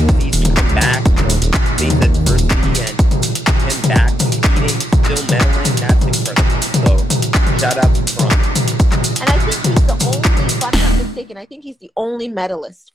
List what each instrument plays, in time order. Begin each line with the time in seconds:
Already playing: detuned saw bass D#2
0.09 kick, closed hi-hat, mid tom, maracas
0.20 closed hi-hat, maracas
0.33 detuned saw bass D#1, open hi-hat, maracas
0.45 closed hi-hat, mid tom, maracas
0.57 kick, clap, closed hi-hat, maracas
0.69 detuned saw bass C#2, closed hi-hat, maracas
0.81 open hi-hat, mid tom, maracas
0.93 closed hi-hat, maracas
1.05 detuned saw bass D#1, kick, closed hi-hat, maracas
1.18 clap, closed hi-hat, mid tom, maracas
1.30 open hi-hat, maracas
1.42 detuned saw bass D#1, closed hi-hat, maracas
1.54 kick, clap, closed hi-hat, mid tom, maracas
1.66 closed hi-hat, maracas
1.78 detuned saw bass D#2, open hi-hat, maracas
1.90 closed hi-hat, mid tom, maracas
2.02 kick, closed hi-hat, maracas
2.14 closed hi-hat, maracas
2.26 detuned saw bass D#1, open hi-hat, mid tom, maracas
2.38 closed hi-hat, maracas
2.50 kick, clap, closed hi-hat, maracas
2.63 detuned saw bass D#1, closed hi-hat, mid tom, maracas
2.75 open hi-hat, maracas
2.87 closed hi-hat, maracas
2.99 kick, closed hi-hat, maracas
3.11 closed hi-hat, mid tom, maracas
3.23 open hi-hat, maracas
3.35 closed hi-hat, maracas
3.47 kick, clap, closed hi-hat, mid tom, maracas
3.60 closed hi-hat, maracas
3.70 open hi-hat, maracas
3.84 closed hi-hat, mid tom, maracas
3.96 kick, closed hi-hat, maracas
4.08 closed hi-hat, maracas
4.20 open hi-hat, mid tom, maracas
4.32 closed hi-hat, maracas
4.44 kick, clap, closed hi-hat, maracas
4.56 closed hi-hat, mid tom, maracas
4.68 open hi-hat, maracas
4.80 closed hi-hat, maracas
4.93 kick, closed hi-hat, mid tom, maracas
5.04 clap, closed hi-hat, maracas
5.16 open hi-hat, maracas
5.29 closed hi-hat, mid tom, maracas
5.41 kick, clap, closed hi-hat, maracas
5.53 closed hi-hat, maracas
5.65 open hi-hat, mid tom, maracas
5.77 closed hi-hat, maracas
5.89 kick, closed hi-hat, maracas
6.01 closed hi-hat, mid tom, maracas
6.13 open hi-hat, maracas
6.25 closed hi-hat, maracas
6.38 kick, clap, closed hi-hat, mid tom, maracas
6.50 closed hi-hat, maracas
6.62 open hi-hat, maracas
6.74 closed hi-hat, mid tom, maracas
6.86 kick, closed hi-hat, maracas
6.98 closed hi-hat, maracas
7.10 open hi-hat, mid tom, maracas
7.22 closed hi-hat, maracas
7.34 kick, clap, closed hi-hat, maracas
7.47 closed hi-hat, mid tom, maracas
7.59 open hi-hat, maracas
7.70 closed hi-hat, maracas
7.82 kick, closed hi-hat, mid tom, maracas
7.95 closed hi-hat, maracas
8.07 open hi-hat, maracas
8.19 closed hi-hat, mid tom, maracas
8.31 kick, clap, closed hi-hat, maracas
8.43 closed hi-hat, maracas
8.55 open hi-hat, mid tom, maracas
8.68 closed hi-hat, maracas
8.80 kick, closed hi-hat, maracas
8.92 clap, closed hi-hat, mid tom, maracas
9.04 open hi-hat, maracas
9.15 closed hi-hat, maracas
9.28 kick, clap, closed hi-hat, mid tom, maracas
9.40 closed hi-hat, maracas
9.52 open hi-hat, maracas
9.64 closed hi-hat, mid tom, maracas
9.76 kick, closed hi-hat, maracas
9.89 closed hi-hat, maracas
10.00 open hi-hat, mid tom, maracas
10.12 closed hi-hat, maracas
10.25 kick, clap, closed hi-hat, maracas
10.37 closed hi-hat, mid tom, maracas
10.49 open hi-hat, maracas
10.61 closed hi-hat, maracas
10.73 detuned saw bass D#1, snare, open hi-hat